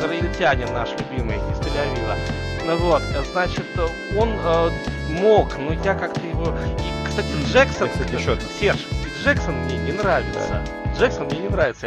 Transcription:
Already playing: E4 G4 A#4
0.00 G3 C4 D4 E4 G4, closed hi-hat
0.21 G2, kick
0.34 muted fingered electric bass stroke, closed hi-hat
0.53 G1, kick, snare
0.64 G3 C4 D4 E4 A#4 A5, closed hi-hat
0.76 A#5
0.98 G5, finger snap, snare, closed hi-hat
1.17 D2, kick
1.29 F#1 G3 C4 D4 E4 A#4, kick, open hi-hat
1.41 E5
1.50 kick
1.61 F1 G3 C4 E4 F4 G#4 D5, kick, closed hi-hat
1.71 A4
1.95 C5, closed hi-hat
2.17 snare
2.26 finger snap, snare, closed hi-hat
2.57 G3 C4 E4 F4 G4 E5, muted fingered electric bass stroke, closed hi-hat
2.79 A1, kick
2.91 G1 F5, closed hi-hat
3.11 E5, kick, snare
3.24 D5, closed hi-hat
3.45 F1
3.56 C5, finger snap, snare, closed hi-hat
3.75 E1, kick
3.87 closed hi-hat
4.11 A#1
4.19 A1 G3 B3 C#4 E4 A4 C#5, kick, closed hi-hat
4.54 closed hi-hat
4.76 snare
4.84 C#2, finger snap, snare, closed hi-hat
5.15 G3 B3 C#4 E4 G4, closed hi-hat
5.25 A4
5.37 E2, kick
5.50 muted fingered electric bass stroke, closed hi-hat
5.69 E2, kick, snare
5.80 G3 B3 C#4 E4 G4, closed hi-hat
6.15 finger snap, snare, closed hi-hat
6.33 A1, kick
6.44 D#2 G3 B3 C#4 E4 B4, kick, closed hi-hat
6.66 kick
6.76 D2 F3 C4 D4 E4 A4, kick, closed hi-hat
7.11 A4, closed hi-hat
7.32 snare
7.42 finger snap, snare, closed hi-hat
7.74 C4 D4 E4 F4 G#4 C5, muted fingered electric bass stroke, closed hi-hat
7.84 A4
7.95 F2, kick
8.08 E2 A4, closed hi-hat
8.27 kick, snare
8.40 A4, closed hi-hat
8.62 D2
8.72 finger snap, muted fingered electric bass stroke, snare, closed hi-hat
8.91 C2, kick
9.03 C5, closed hi-hat
9.26 F2
9.36 E2 G#3 B3 D4 E4 G#4, kick, closed hi-hat
9.69 closed hi-hat
9.91 snare
10.00 B1, finger snap, snare, closed hi-hat
10.33 G#3 B3 D4 E4 G#4, closed hi-hat
10.53 D2, kick
10.66 muted fingered electric bass stroke, closed hi-hat
10.85 B1, kick, snare
10.97 G#3 B3 D4 E4 B4, closed hi-hat
11.30 finger snap, snare, closed hi-hat
11.49 E2, kick
11.61 G#3, open hi-hat

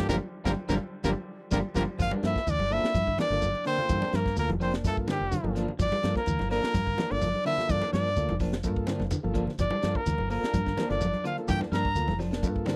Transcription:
0.08 G1 D3 F3 G3 A#3 D4 F4 G4 A#4, kick, snare, high conga, shekere
0.44 G1 D3 F3 G3 A#3 D4 F4 G4 A#4, kick, snare, high conga, shekere
0.69 G1 D3 F3 G3 A#3 D4 F4 G4 A#4, kick, snare, high conga, shekere
1.04 G1 D3 F3 G3 A#3 D4 F4 G4 A#4, kick, snare, high conga, shekere
1.51 G1 D3 F3 G3 A#3 D4 F4 G4 A#4, kick, snare, high conga, shekere
1.75 G1 D3 F3 G3 A#3 D4 F4 G4 A#4, kick, snare, high conga, shekere
1.99 G1 F3 A#3 D4 F4 F5, kick, closed hi-hat, high conga, low conga, shekere
2.11 G3 A#3 D4, high conga
2.23 G2 F3 A#3 E4 F4 A4 E5, muted clean electric guitar stroke, snare, closed hi-hat, shekere
2.36 kick, snare
2.47 D2 E3 D4 D5, closed hi-hat, high conga, shekere
2.59 G1, high conga
2.70 F3 A#3 D4 E4 F4 A4 E5, open hi-hat, shekere
2.83 A#3 D4, snare, closed hi-hat
2.94 G2 F3, kick, closed hi-hat, high conga, shekere
3.07 D3, kick
3.18 E3 F3 A#3 D4 D5, snare, closed hi-hat, high conga, shekere
3.30 G1 D3 A#3 F4 A4, snare, closed hi-hat
3.42 muted clean electric guitar stroke, closed hi-hat, high conga, low conga, shekere
3.55 closed hi-hat
3.64 D3 A#3 C4 D4 C5, muted clean electric guitar stroke, closed hi-hat, shekere
3.78 A#3 F4 A4, closed hi-hat, low conga
3.89 G2 E3, kick, closed hi-hat, high conga, low conga, shekere
4.00 A#3 D4, snare, high conga
4.12 G2 F3 A#3 A#4, snare, closed hi-hat, shekere
4.26 kick, snare
4.36 D2 A#3 F4 A4 A#4, closed hi-hat, high conga, shekere
4.49 F1 E3, closed hi-hat, high conga
4.60 F3 A#3 C4 D4 C5, open hi-hat, shekere
4.73 A#3 D4, snare, closed hi-hat
4.84 G2 A3 A#3 F4 A4, kick, closed hi-hat, high conga, shekere
4.97 kick
5.07 D3 F3 G3 A#3 D4 G4, snare, closed hi-hat, high conga, shekere
5.21 F1
5.31 D3, closed hi-hat, high conga, low conga, shekere
5.44 G1 F3 A#3 F4 A4, high conga
5.55 F3 A#3 D4, snare, closed hi-hat, shekere
5.68 low conga
5.79 G1 F3 D4 D5, kick, closed hi-hat, high conga, low conga, shekere
5.92 G3, snare, high conga
6.03 G2 F3 A#3 D4 F4 A4, snare, closed hi-hat, shekere
6.16 A#3 A#4, kick, snare
6.26 D2 E3, closed hi-hat, high conga, shekere
6.39 G1, snare, high conga
6.49 F3 A#3 D4 F4 A4 A#4, snare, open hi-hat, shekere
6.62 A#3 D4, snare, closed hi-hat
6.74 G2 F3, kick, closed hi-hat, shekere
6.86 D3, kick
6.97 E3 F3 A#3 D4, snare, closed hi-hat, high conga, shekere
7.11 G1 D3 A#3 D4 F4 A4 D5, closed hi-hat
7.21 F3, closed hi-hat, high conga, low conga, shekere
7.34 closed hi-hat, high conga
7.45 D3 F3 A#3 D4 E4 E5, closed hi-hat, shekere
7.58 A#3 F4 A4, snare, closed hi-hat, low conga
7.68 G2 E3 D4 D5, kick, snare, closed hi-hat, high conga, low conga, shekere
7.82 A#3 D4, snare, high conga
7.93 G2 F3 A#3 D4 D5, snare, closed hi-hat, shekere
8.16 D2 A#3 F4 A4, closed hi-hat, high conga, shekere
8.29 F1 E3, closed hi-hat, high conga
8.40 F3 A#3 D4, kick, open hi-hat, shekere
8.52 snare, closed hi-hat
8.63 G2 A#3 F4 A4, kick, closed hi-hat, high conga, shekere
8.76 kick
8.87 D3 F3 A#3 D4, snare, closed hi-hat, high conga, shekere
9.00 F1, snare, high conga
9.11 D3, closed hi-hat, high conga, shekere
9.23 G1 F3 A#3 F4 A4
9.34 F3 A#3 D4, kick, closed hi-hat, shekere
9.47 snare, low conga
9.59 G1 F3 D4 D5, kick, snare, closed hi-hat, high conga, low conga, shekere
9.70 G3 D4, high conga
9.82 G2 F3 A#3 D4 F4 A4, snare, closed hi-hat, shekere
9.95 A#3 A#4, kick
10.06 D2 E3, snare, closed hi-hat, high conga, shekere
10.18 G1, high conga
10.30 F3 A#3 F4 A4 A#4, open hi-hat, shekere
10.42 A#3 D4, muted fingered electric bass stroke, snare, closed hi-hat
10.54 G2 F3, kick, closed hi-hat, high conga, shekere
10.66 D3, kick, snare
10.77 E3 F3 A#3 D4, snare, closed hi-hat, high conga, shekere
10.88 G1 D3 A#3 D4 F4 A4 D5, snare, closed hi-hat
11.01 F3, closed hi-hat, high conga, low conga, shekere
11.14 closed hi-hat, high conga
11.24 D3 F3 A#3 D4 F4 F5, closed hi-hat, shekere
11.38 A#3 F4 A4, closed hi-hat
11.48 G2 E3 G4 G5, kick, closed hi-hat, high conga, low conga, shekere
11.60 A#3 D4, snare, high conga
11.72 G2 F3 A#3 D4 A#4 A#5, snare, closed hi-hat, shekere
11.85 kick
11.95 D2 A#3 F4 A4, closed hi-hat, high conga, shekere
12.08 F1 E3, snare, closed hi-hat, high conga
12.19 F3 D4, snare, open hi-hat, high conga, shekere
12.31 A#3 D4, snare, closed hi-hat
12.43 G2 A#3 F4 A4, kick, closed hi-hat, high conga, shekere
12.56 kick
12.65 D3 F3 A#3 D4, snare, closed hi-hat, high conga, shekere

